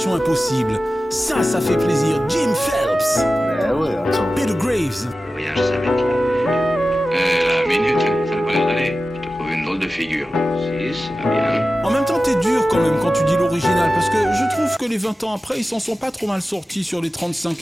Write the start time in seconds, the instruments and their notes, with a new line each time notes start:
Already playing: grand piano B2 A3 C#4 E4 F#4, flugelhorn A4
0.18 flugelhorn B4
0.48 flugelhorn A4
1.35 grand piano B2 A3 C#4 E4 F#4
1.65 grand piano A2 B3 C#4 E4 G#4, flugelhorn G#4
2.28 flugelhorn B4
2.58 flugelhorn C#5
2.87 flugelhorn D#5
3.15 grand piano A2 B3 C#4 E4 G#4, flugelhorn E5
4.05 grand piano G2 B3 D4 F#4 G4
4.13 grand piano A4
5.55 grand piano G2 B3 D4 F#4 B4
5.86 grand piano B2 C#4 D#4 F#4 A4, flugelhorn B4
6.46 grand piano E3 B3 D#4 F#4 G#4, flugelhorn D#5
6.77 flugelhorn C#5
7.05 flugelhorn B4
7.66 flugelhorn G#4
7.95 grand piano E3 B3 D#4 F#4 G#4
8.26 flugelhorn G#4
8.54 grand piano E3 B3 D4 F#4 G#4
10.33 grand piano E3 B3 D4 F#4 G#4
11.24 grand piano A2 B3 C#4 E4 G#4, flugelhorn E5
11.85 flugelhorn C#5
12.15 flugelhorn B4
12.44 flugelhorn A4
12.72 grand piano A2 B3 C#4 E4 A4, flugelhorn B4
13.05 flugelhorn C#5
13.62 grand piano G2 B3 D4 F#4 A4, flugelhorn A5
14.24 flugelhorn F#5
14.55 flugelhorn E5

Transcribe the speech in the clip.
Impossible. Ça, ça fait plaisir. Jim Phelps, Ben ouais, attends. Peter Graves, Le voyage s'arrête là pour vous deux. Eh la minute, ça n'a pas l'air d'aller. Je te trouve une drôle de figure. Si, ça va bien. En même temps, t'es dur quand même quand tu dis l'original, parce que je trouve que les 20 ans après, ils s'en sont pas trop mal sortis sur les 35